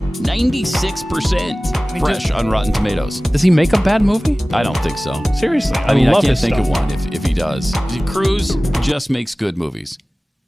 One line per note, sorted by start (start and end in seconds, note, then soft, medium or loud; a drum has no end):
0.00 1.21 C#3 medium
0.00 1.21 F#3 medium
0.00 1.21 A3 medium
0.00 5.21 F#4 medium
0.00 muted conga soft
0.14 closed hi-hat soft
0.14 shaker medium
0.24 0.38 C#4 medium
0.24 kick loud
0.24 closed hi-hat medium
0.24 muted conga soft
0.24 high conga medium
0.24 shaker medium
0.39 0.46 C#2 loud
0.39 closed hi-hat soft
0.39 shaker soft
0.49 0.57 F#4 medium
0.49 muted conga soft
0.49 high conga loud
0.63 high conga loud
0.63 low conga loud
0.63 shaker medium
0.74 1.26 A5 loud
0.74 finger snap loud
0.74 kick loud
0.74 clap loud
0.74 closed hi-hat medium
0.74 shaker medium
0.89 closed hi-hat soft
0.89 muted conga soft
0.89 shaker soft
1.13 1.23 A3 loud
1.13 muted conga soft
1.13 shaker medium
1.24 1.34 F#1 medium
1.24 5.21 D3 medium
1.24 8.92 F#3 medium
1.24 5.21 B3 medium
1.24 1.49 B5 loud
1.24 kick loud
1.24 closed hi-hat medium
1.24 low conga medium
1.24 shaker medium
1.39 1.45 B3 medium
1.39 closed hi-hat soft
1.39 muted conga soft
1.39 shaker soft
1.50 2.26 F#5 loud
1.64 1.71 F#1 medium
1.64 1.73 F#4 medium
1.64 muted conga soft
1.64 high conga medium
1.64 shaker medium
1.75 finger snap loud
1.75 kick loud
1.75 clap loud
1.75 closed hi-hat medium
1.75 shaker medium
1.89 1.98 B3 loud
1.89 closed hi-hat soft
1.89 shaker soft
1.99 2.09 F#1 loud
1.99 muted conga medium
2.14 2.20 B3 medium
2.14 closed hi-hat soft
2.14 shaker medium
2.24 2.42 E1 medium
2.24 2.51 E5 medium
2.24 kick loud
2.24 closed hi-hat medium
2.24 muted conga soft
2.24 high conga medium
2.24 low conga medium
2.24 shaker medium
2.39 2.49 B4 loud
2.39 closed hi-hat soft
2.39 shaker soft
2.50 3.06 F#1 medium
2.50 3.00 F#5 loud
2.50 muted conga soft
2.64 2.73 F#4 medium
2.64 shaker medium
2.75 finger snap loud
2.75 kick loud
2.75 clap loud
2.75 closed hi-hat medium
2.75 shaker medium
2.89 2.99 B3 loud
2.89 closed hi-hat soft
2.89 muted conga soft
2.89 high conga medium
2.89 shaker soft
3.14 muted conga soft
3.14 shaker medium
3.25 3.34 F#1 loud
3.25 kick loud
3.25 closed hi-hat medium
3.25 shaker medium
3.39 closed hi-hat soft
3.39 muted conga medium
3.39 shaker soft
3.49 3.63 B3 medium
3.64 3.71 F#1 medium
3.64 muted conga soft
3.64 high conga medium
3.64 shaker medium
3.74 3.82 A4 loud
3.74 finger snap loud
3.74 kick loud
3.74 clap loud
3.74 closed hi-hat medium
3.74 shaker medium
3.89 closed hi-hat soft
3.89 shaker soft
4.00 4.09 F#1 loud
4.00 4.07 B3 medium
4.00 muted conga medium
4.14 closed hi-hat soft
4.14 shaker medium
4.25 4.38 F#4 medium
4.25 kick loud
4.25 closed hi-hat medium
4.25 muted conga soft
4.25 high conga medium
4.25 shaker medium
4.39 4.46 C#2 loud
4.39 closed hi-hat soft
4.39 shaker soft
4.50 4.57 B4 medium
4.50 muted conga medium
4.50 high conga loud
4.64 high conga loud
4.64 low conga loud
4.64 shaker medium
4.75 4.82 A4 loud
4.75 5.27 A5 loud
4.75 finger snap loud
4.75 kick loud
4.75 clap loud
4.75 closed hi-hat medium
4.75 shaker medium
4.89 closed hi-hat soft
4.89 muted conga soft
4.89 shaker soft
5.14 5.24 D4 loud
5.14 muted conga soft
5.14 shaker medium
5.25 5.34 F#1 medium
5.25 8.92 C#3 medium
5.25 8.92 A3 medium
5.25 7.23 F#4 medium
5.25 5.52 F#5 loud
5.25 kick loud
5.25 closed hi-hat medium
5.25 low conga medium
5.25 shaker medium
5.39 5.45 F#3 medium
5.39 closed hi-hat soft
5.39 muted conga medium
5.39 shaker soft
5.50 6.02 E5 loud
5.64 5.71 F#1 medium
5.64 5.74 C#4 medium
5.64 muted conga soft
5.64 high conga medium
5.64 shaker medium
5.75 finger snap loud
5.75 kick loud
5.75 clap loud
5.75 closed hi-hat medium
5.75 shaker medium
5.89 5.99 F#3 loud
5.89 closed hi-hat soft
5.89 shaker soft
5.99 6.09 F#1 loud
5.99 6.24 F#5 medium
5.99 muted conga medium
6.14 6.20 F#3 medium
6.14 closed hi-hat soft
6.14 shaker medium
6.25 6.42 E1 medium
6.25 6.40 E5 medium
6.25 kick loud
6.25 closed hi-hat medium
6.25 muted conga soft
6.25 high conga medium
6.25 low conga medium
6.25 shaker medium
6.39 6.49 F#4 medium
6.39 6.50 F#5 medium
6.39 closed hi-hat soft
6.39 shaker soft
6.50 7.06 F#1 medium
6.50 6.97 F#5 loud
6.50 muted conga medium
6.64 6.74 C#4 medium
6.64 shaker medium
6.75 finger snap loud
6.75 kick loud
6.75 clap loud
6.75 closed hi-hat medium
6.75 shaker medium
6.89 6.99 F#3 loud
6.89 closed hi-hat soft
6.89 muted conga soft
6.89 high conga medium
6.89 shaker soft
7.14 muted conga medium
7.14 shaker medium
7.24 7.34 F#1 loud
7.24 7.38 F#3 medium
7.24 8.92 E4 medium
7.24 kick loud
7.24 closed hi-hat medium
7.24 shaker medium
7.39 closed hi-hat soft
7.39 muted conga medium
7.39 shaker soft
7.49 7.63 F#3 medium
7.49 high conga medium
7.63 7.71 F#1 medium
7.63 muted conga soft
7.63 high conga medium
7.63 shaker medium
7.75 7.82 E4 loud
7.75 finger snap loud
7.75 kick loud
7.75 clap loud
7.75 closed hi-hat medium
7.75 shaker medium
7.89 closed hi-hat soft
7.89 shaker soft
8.00 8.09 F#1 loud
8.00 8.07 F#3 medium
8.00 muted conga medium
8.14 closed hi-hat soft
8.14 shaker medium
8.24 8.38 C#4 medium
8.24 kick loud
8.24 closed hi-hat medium
8.24 muted conga soft
8.24 high conga medium
8.24 shaker medium
8.39 8.46 C#2 loud
8.39 closed hi-hat medium
8.39 shaker soft
8.49 8.92 E1 medium
8.49 8.57 F#4 medium
8.49 high tom medium
8.49 muted conga medium
8.49 high conga loud
8.64 high conga medium
8.64 low conga loud
8.64 shaker medium
8.75 8.82 E4 loud
8.75 finger snap loud
8.75 kick loud
8.75 clap loud
8.75 closed hi-hat medium
8.75 mid tom medium
8.75 shaker medium
8.89 closed hi-hat medium
8.89 mid tom medium